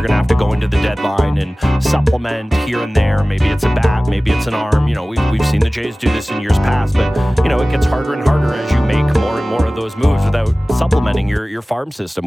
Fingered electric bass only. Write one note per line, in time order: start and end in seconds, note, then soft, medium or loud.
0.10 0.29 B1 medium
0.30 0.90 B1 medium
1.19 1.39 D2 medium
1.63 1.84 C2 loud
1.87 2.06 D2 medium
2.96 3.56 G1 loud
3.63 3.82 B1 medium
3.84 4.44 B1 medium
4.73 4.93 D2 loud
5.17 5.37 C2 medium
5.41 5.60 D2 medium
6.50 7.10 G1 loud
7.17 7.36 B1 medium
7.38 7.98 B1 medium
8.26 8.47 D2 loud
8.71 8.91 C2 medium
8.94 9.13 D2 medium
10.04 10.64 G1 loud
10.71 10.90 B1 medium
10.92 11.39 B1 medium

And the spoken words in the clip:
going to have to go into the deadline and supplement here and there. Maybe it's a bat, maybe it's an arm. You know, we've we've seen the Jays do this in years past, but you know, it gets harder and harder as you make more and more of those moves without supplementing your your farm system.